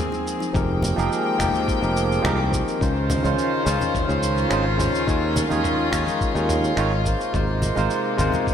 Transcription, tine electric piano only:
0.00 0.49 G#3 medium
0.00 0.50 D#4 medium
0.00 0.51 F4 medium
0.00 0.52 A#4 medium
0.00 0.53 C5 medium
0.53 0.93 F3 medium
0.53 0.94 C4 medium
0.53 0.94 D#4 medium
0.53 0.94 G4 medium
0.53 0.95 G#4 medium
0.53 0.95 A#4 medium
0.96 1.35 F3 medium
0.96 1.36 C4 medium
0.96 1.36 D#4 medium
0.96 1.37 G4 medium
0.96 1.37 G#4 medium
0.96 1.37 A#4 loud
1.38 1.78 F3 medium
1.38 1.79 C4 medium
1.38 1.79 D#4 medium
1.38 1.79 G4 medium
1.38 1.80 G#4 medium
1.38 1.80 A#4 loud
1.81 2.20 F3 medium
1.81 2.21 C4 medium
1.81 2.21 D#4 medium
1.81 2.21 G4 medium
1.81 2.22 G#4 medium
1.81 2.22 A#4 medium
2.23 2.37 F3 loud
2.23 2.37 C4 medium
2.23 2.38 D#4 medium
2.23 2.38 G4 medium
2.23 2.38 G#4 medium
2.23 2.39 A#4 loud
2.51 2.77 F3 medium
2.51 2.77 C4 medium
2.51 2.78 D#4 medium
2.51 2.78 G4 medium
2.51 2.78 G#4 medium
2.51 2.79 A#4 medium
2.79 3.20 C#3 medium
2.79 3.20 C#4 medium
2.79 3.21 D#4 medium
2.79 3.21 F4 medium
2.79 3.21 C5 medium
3.23 3.62 C#3 medium
3.23 3.63 C#4 medium
3.23 3.63 D#4 medium
3.23 3.63 F4 medium
3.23 3.64 C5 medium
3.64 4.04 C#3 medium
3.64 4.05 C#4 medium
3.64 4.05 D#4 medium
3.64 4.06 F4 medium
3.64 4.06 C5 loud
4.07 4.47 C#3 medium
4.07 4.47 C#4 medium
4.07 4.48 D#4 medium
4.07 4.48 F4 medium
4.07 4.49 C5 medium
4.49 4.63 C#3 loud
4.49 4.64 C#4 medium
4.49 4.64 D#4 medium
4.49 4.65 F4 medium
4.49 4.65 C5 loud
4.77 5.03 C#3 medium
4.77 5.04 C#4 medium
4.77 5.04 D#4 medium
4.77 5.04 F4 medium
4.77 5.05 C5 medium
5.06 5.46 D#3 medium
5.06 5.47 D#4 medium
5.06 5.47 F4 medium
5.06 5.48 G#4 medium
5.06 5.48 C#5 medium
5.49 5.88 D#3 medium
5.49 5.89 D#4 medium
5.49 5.89 F4 medium
5.49 5.90 G#4 medium
5.49 5.90 C#5 loud
5.90 6.31 D#3 medium
5.90 6.32 D#4 medium
5.90 6.32 F4 medium
5.90 6.32 G#4 medium
5.90 6.33 C#5 loud
6.34 6.73 D#3 medium
6.34 6.74 D#4 medium
6.34 6.74 F4 medium
6.34 6.75 G#4 medium
6.34 6.75 C#5 medium
6.76 6.90 D#3 medium
6.76 6.91 D#4 medium
6.76 6.91 F4 medium
6.76 6.92 G#4 medium
6.76 6.92 C#5 loud
7.04 7.30 G#3 medium
7.04 7.31 D#4 medium
7.04 7.31 F4 medium
7.04 7.31 A#4 medium
7.04 7.32 C5 medium
7.33 7.73 G#3 medium
7.33 7.73 D#4 medium
7.33 7.74 F4 medium
7.33 7.74 A#4 medium
7.33 7.75 C5 medium
7.75 8.15 G#3 medium
7.75 8.15 D#4 medium
7.75 8.16 F4 medium
7.75 8.16 A#4 medium
7.75 8.16 C5 loud
8.17 8.54 G#3 loud
8.17 8.54 D#4 medium
8.17 8.54 F4 medium
8.17 8.54 A#4 medium
8.21 8.54 C5 loud

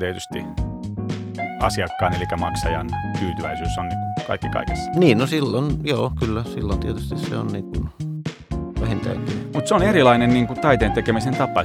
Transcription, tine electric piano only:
0.07 0.31 F#5 medium
0.31 0.50 D#2 medium
0.31 0.50 F#3 medium
0.31 0.50 A#3 medium
0.31 0.50 C#4 medium
0.31 0.51 D#4 medium
0.31 0.56 G#5 medium
0.57 0.84 F#3 medium
0.57 0.84 A#3 medium
0.57 0.84 B3 medium
0.57 0.84 D#4 medium
0.97 1.65 F#3 medium
0.97 1.65 A#3 medium
0.97 1.66 B3 medium
0.97 1.66 F#4 medium
2.38 2.55 F#3 medium
2.38 2.56 A#3 medium
2.38 2.56 B3 medium
2.38 2.56 D#4 medium
2.64 2.89 F#3 medium
2.64 2.89 A#3 medium
2.64 2.89 B3 medium
2.64 2.89 F4 medium
3.03 3.70 F#3 medium
3.03 3.71 A#3 medium
3.03 3.71 B3 medium
3.03 3.71 D#4 medium
4.42 4.60 F#3 medium
4.42 4.60 A#3 medium
4.42 4.60 B3 medium
4.42 4.60 D#4 medium
4.67 4.93 F#3 medium
4.67 4.93 A#3 medium
4.67 4.93 C#4 medium
4.67 4.94 F4 medium
5.07 5.74 F#3 medium
5.07 5.75 A#3 medium
5.07 5.75 C#4 medium
5.07 5.75 F#4 medium
6.45 6.64 F#3 medium
6.45 6.64 A#3 medium
6.45 6.64 C#4 medium
6.45 6.64 G#4 medium
6.70 6.97 F#3 medium
6.70 6.97 A#3 medium
6.70 6.97 C#4 medium
6.70 6.98 F4 medium
7.11 7.79 F#3 medium
7.11 7.79 A#3 medium
7.11 7.79 C#4 medium
7.11 7.79 F4 medium
8.51 8.69 F#3 medium
8.51 8.69 A#3 medium
8.51 8.69 C#4 medium
8.51 8.69 F4 medium
8.76 9.02 G#3 medium
8.76 9.02 C#4 medium
8.76 9.02 D4 medium
8.76 9.03 F4 medium
9.15 9.84 D3 medium
9.15 9.83 G#3 medium
9.15 9.84 C#4 medium
9.15 9.84 G#4 medium
10.55 10.73 G#3 medium
10.55 10.73 C#4 medium
10.55 10.73 D4 medium
10.55 10.74 F4 medium
10.80 11.06 G#3 medium
10.80 11.07 C#4 medium
10.80 11.07 D4 medium
10.80 11.07 F4 medium
11.19 11.62 G#3 medium
11.19 11.62 C#4 medium
11.19 11.62 D4 medium
11.19 11.62 F4 medium

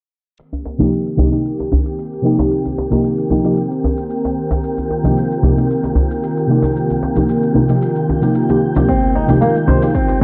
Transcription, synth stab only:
0.78 0.90 C3 medium
0.78 0.90 F3 medium
0.78 0.90 A#3 medium
0.78 0.91 D#4 medium
0.78 0.91 G4 medium
1.17 1.28 C3 medium
1.17 1.28 F3 medium
1.17 1.29 A#3 medium
1.17 1.29 D#4 medium
1.17 1.29 G4 medium
1.30 1.43 C3 medium
1.30 1.43 F3 medium
1.30 1.43 A#3 medium
1.30 1.43 D#4 medium
1.30 1.44 G4 medium
2.22 2.87 C3 medium
2.22 2.87 F3 medium
2.22 2.88 A#3 medium
2.22 2.88 D#4 medium
2.26 2.89 G4 medium
2.90 3.27 C3 medium
2.90 3.27 F3 medium
2.90 3.28 A#3 medium
2.90 3.28 D#4 medium
2.90 3.28 G4 medium
3.30 3.41 C3 medium
3.30 3.41 F3 medium
3.30 3.41 A#3 medium
3.30 3.42 D#4 medium
3.30 3.42 G4 medium
3.44 3.55 C3 medium
3.44 3.56 F3 medium
3.44 3.56 A#3 medium
3.44 3.56 D#4 medium
3.44 3.56 G4 medium
5.03 5.15 C3 medium
5.03 5.15 F3 medium
5.03 5.15 A#3 medium
5.03 5.15 D#4 medium
5.03 5.16 G4 medium
5.42 5.53 C3 medium
5.42 5.54 F3 medium
5.42 5.54 A#3 medium
5.42 5.54 D#4 medium
5.42 5.54 G4 loud
5.56 5.68 C3 medium
5.56 5.68 F3 medium
5.56 5.68 A#3 medium
5.56 5.68 D#4 medium
5.56 5.69 G4 medium
6.47 7.12 C3 medium
6.47 7.12 F3 medium
6.47 7.13 A#3 medium
6.47 7.13 D#4 medium
6.47 7.14 G4 medium
7.15 7.52 C3 medium
7.15 7.52 F3 medium
7.15 7.53 A#3 medium
7.15 7.53 D#4 medium
7.15 7.53 G4 medium
7.54 7.65 C3 medium
7.54 7.66 F3 medium
7.54 7.66 A#3 medium
7.54 7.66 D#4 medium
7.54 7.66 G4 medium
7.68 7.80 C3 medium
7.68 7.80 F3 medium
7.68 7.81 A#3 medium
7.68 7.81 D#4 medium
7.68 7.81 G4 medium
8.21 8.45 C3 medium
8.21 8.46 F3 medium
8.21 8.46 A#3 medium
8.21 8.46 D#4 medium
8.21 8.46 G4 medium
8.48 8.60 C3 medium
8.48 8.60 F3 medium
8.48 8.60 A#3 medium
8.48 8.61 D#4 medium
8.48 8.61 G4 medium
8.75 8.87 C3 medium
8.75 8.87 F3 medium
8.75 8.87 A#3 medium
8.75 8.87 D#4 medium
8.75 8.88 G4 medium
9.28 9.39 C3 medium
9.28 9.40 F3 medium
9.28 9.40 A#3 medium
9.28 9.40 D#4 medium
9.28 9.41 G4 medium
9.67 9.78 C3 medium
9.67 9.78 F3 medium
9.67 9.79 A#3 medium
9.67 9.79 D#4 medium
9.67 9.79 G4 medium
9.82 9.93 C3 medium
9.82 9.93 F3 medium
9.82 9.93 A#3 medium
9.82 9.94 D#4 medium
9.82 9.94 G4 medium

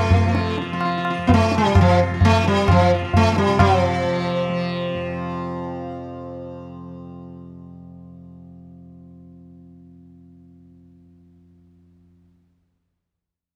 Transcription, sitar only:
0.00 0.56 A3 loud
0.00 0.12 F4 soft
0.14 0.26 F4 soft
0.27 0.36 F4 soft
0.38 0.49 F4 soft
0.51 0.60 F4 soft
0.62 0.72 F4 soft
0.73 0.84 F4 soft
0.85 0.96 F4 soft
0.97 1.09 F4 soft
1.10 1.29 F4 soft
1.27 1.30 B3 medium
1.34 1.55 A3 loud
1.44 1.64 F4 soft
1.58 1.79 G3 loud
1.66 1.86 F4 soft
1.81 2.00 F3 medium
1.91 2.02 F4 soft
2.03 2.13 F4 soft
2.14 2.33 F4 soft
2.25 2.47 A3 loud
2.48 2.70 G3 loud
2.71 2.91 F3 medium
2.81 2.93 F4 soft
2.95 3.03 F4 soft
3.05 3.25 F4 soft
3.17 3.31 A3 loud
3.32 3.37 A3 medium
3.38 3.59 G3 loud
3.49 3.70 F4 soft
3.60 3.80 F#3 loud
3.80 6.88 F3 loud

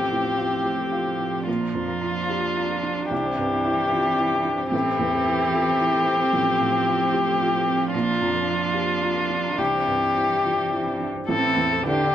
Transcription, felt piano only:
0.00 1.43 A1 soft
0.10 0.54 A2 soft
0.37 0.81 F4 soft
0.64 0.92 G4 soft
0.92 1.36 F4 soft
1.20 1.47 C4 soft
1.47 3.07 A#1 soft
1.74 2.18 F2 soft
2.02 2.45 F4 soft
2.29 2.56 G4 soft
2.56 3.00 F4 soft
2.83 3.11 D4 soft
3.11 4.68 C2 medium
3.38 3.81 G2 soft
3.65 4.08 E4 soft
3.91 4.18 F4 soft
4.19 4.62 E4 medium
4.44 4.72 D4 soft
4.71 6.29 A1 medium
4.99 5.42 E2 soft
5.26 5.69 E4 medium
5.52 5.80 F4 soft
5.79 6.22 E4 medium
6.06 6.33 C4 medium
6.33 7.89 A1 medium
6.61 7.02 A2 soft
6.87 7.29 F4 medium
7.13 7.40 G4 soft
7.40 7.83 F4 medium
7.67 7.94 C4 soft
7.94 9.55 A#1 medium
8.21 8.64 F2 soft
8.48 8.92 F4 soft
8.74 9.02 G4 soft
9.02 9.47 F4 soft
9.30 9.58 D4 soft
9.58 11.25 C2 soft
9.87 10.33 G2 soft
10.15 10.61 E4 soft
10.43 10.72 F4 soft
10.71 11.18 E4 soft
11.00 11.29 D4 soft
11.28 12.14 A1 medium
11.56 12.01 E2 soft
11.84 12.14 E4 medium

